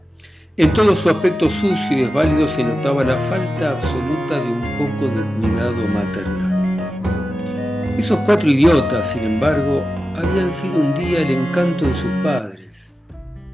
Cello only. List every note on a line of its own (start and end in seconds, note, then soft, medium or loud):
0.64 1.40 G#2 medium
1.45 2.23 G#3 medium
2.24 3.02 D#3 medium
3.03 3.84 A#2 medium
3.83 4.63 C#3 medium
4.64 5.46 G#2 medium
5.45 6.25 F#2 medium
6.26 7.04 F#3 medium
7.06 8.60 G#2 medium
8.65 10.20 F#2 medium
10.24 11.05 C#3 medium
11.04 11.84 F3 medium
11.84 12.39 F#3 medium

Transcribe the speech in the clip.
En todo su aspecto sucio y desválido se notaba la falta absoluta de un poco de cuidado maternal. Esos cuatro idiotas, sin embargo, habían sido un día el encanto de sus padres